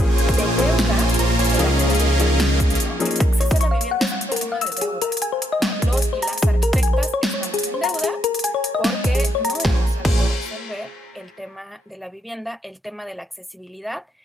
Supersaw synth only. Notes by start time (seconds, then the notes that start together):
0.00 A#3 F4 C5 C#5 G#5
1.19 A#3 F4 C5 C#5 A#5
1.39 A#3 F4 C5 C#5 G#5
1.59 C#4 G#4 A#4 D#5 F5
9.65 A#3 F4 C5 C#5 G#5
10.05 A#3 F4 C5 C#5 G#5